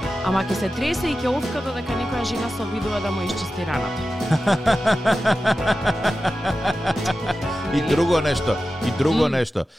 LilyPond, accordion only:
\new Staff \with { instrumentName = "Accordion" } { \time 4/4 \key fis \minor \tempo 4 = 130 b''8 gis''4 fis''2 r8 | cis'''8 cis'''8 cis'''8 d'''8 cis'''4. a''8 | b''4 fis''2 r4 | fis''8 fis''4 gis''4. cis'''8 b''8 |
a''8 gis''4 fis''2 r8 | }